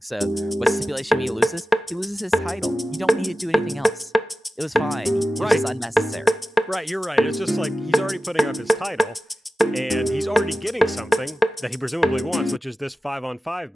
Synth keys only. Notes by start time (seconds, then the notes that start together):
0.20 F2 G#3 C4 D#4 G4
0.67 F2 G#3 C4 D#4 G4
1.11 F2 G#3 C4 D#4 G4
2.32 F2 G#3 C4 D#4 G4
2.63 A#2 G#3 C4 C#4 F4
3.09 A#2 G#3 C4 C#4 F4
3.54 A#2 G#3 C4 C#4 F4
4.75 A#2 G#3 C4 C#4 F4
5.05 G#2 A#3 C4 D#4 G4
5.51 G#2 A#3 C4 D#4 G4
5.96 G#2 A#3 C4 D#4 G4
7.17 G#2 A#3 C4 D#4 G4
7.48 C#3 G#3 C4 D#4 F4
7.94 C#3 G#3 C4 D#4 F4
8.39 C#3 G#3 C4 D#4 F4
9.60 C#3 G#3 C4 D#4 F4
9.90 F2 G#3 C4 D#4 G4
10.36 F2 G#3 C4 D#4 G4
10.81 F2 G#3 C4 D#4 G4
12.02 F2 G#3 C4 D#4 G4
12.33 A#2 G#3 C4 C#4 F4